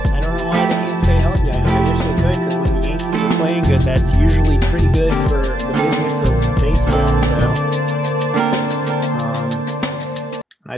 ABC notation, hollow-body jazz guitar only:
X:1
M:4/4
L:1/16
Q:1/4=92
K:F
V:1 name="Hollow-body jazz guitar"
z3 [F,A,EG]6- [F,A,EG] [F,A,EG]6- | [F,A,EG]3 [F,A,EA]8- [F,A,EA]3 z [D,B,CG] | z3 [D,B,CA]6- [D,B,CA] [D,B,CA]6- | [D,B,CA]3 [D,B,CB]12 z |]